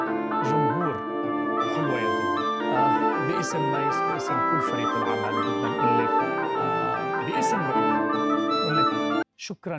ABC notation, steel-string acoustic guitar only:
X:1
M:4/4
L:1/8
Q:"Swing" 1/4=156
K:Dm
V:1 name="Steel-string acoustic guitar"
[D,,A,,D,A,DF] [D,A,DF] [D,,A,,D,A,DF] [D,A,DF] [D,A,DF] [D,A,DF] [D,,A,,D,A,DF] [D,A,DF] | [D,,A,,D,A,DF] [D,A,DF] [D,,A,,D,A,DF] [D,A,DF] [D,A,DF] [D,A,DF] [D,,A,,D,A,DF] [D,A,DF] | [E,G,CG] [G,CG] [E,G,CG] [G,CG] [E,G,CG] [G,CG] [E,G,CG] [G,CG] | [G,B,DG] [B,DG] [G,B,DG] [B,DG] [G,B,DG] [B,DG] [G,B,DG] [B,DG] |
[C,E,G,CG] [G,CG] [C,E,G,CG] [G,CG] [E,G,CG] [G,C] [C,E,G,CG] [G,C] | [D,,A,,D,A,DE] [D,A,DE] [D,,A,,D,A,DE] [D,A,DE] [D,A,DE] [D,A,DE] [D,,A,,D,A,DE] [D,A,DE] |]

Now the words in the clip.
جمهور حلوة يا دنيا باسم ميس باسم كل فريق العمل بدنا نقول لك آه باسم رؤيا. نقول لك شكرا